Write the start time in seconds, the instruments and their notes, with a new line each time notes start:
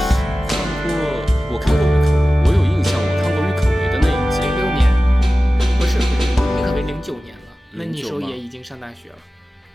Already playing: grand piano E3 G3 C4 E4 A4 C5, horn section A3 C4 F#4, tonewheel organ A4 D5 E5 C6
0.10 fm bass G1, horn section E4, kick, closed hi-hat
0.50 horn section G3 A3 D4, snare, clap, closed hi-hat
0.89 closed hi-hat
1.27 kick, closed hi-hat
1.64 fm bass D2, grand piano D3 A3 D4 F#4, kick, closed hi-hat
1.69 grand piano A4 C5, tonewheel organ D5 F#5 D6
1.77 grand piano D5
2.06 closed hi-hat
2.45 fm bass F#2, kick, closed hi-hat
2.85 horn section F#3 A3 D4, snare, closed hi-hat
3.23 closed hi-hat
3.62 horn section A4, kick, closed hi-hat
4.00 fm bass G1, grand piano G2 B3 D4 F#5, horn section B3 D4 G4, tonewheel organ G4 B4, kick, closed hi-hat
4.05 grand piano G4 A#4
4.13 grand piano B4
4.41 closed hi-hat
4.80 fm bass B1, kick, closed hi-hat
5.21 snare
5.60 snare
5.80 snare
6.00 snare
6.19 snare
6.37 fm bass G1, grand piano G2 B3 D4 F#4 G4 B4, tonewheel organ G3 B4 D5 F#5, kick, crash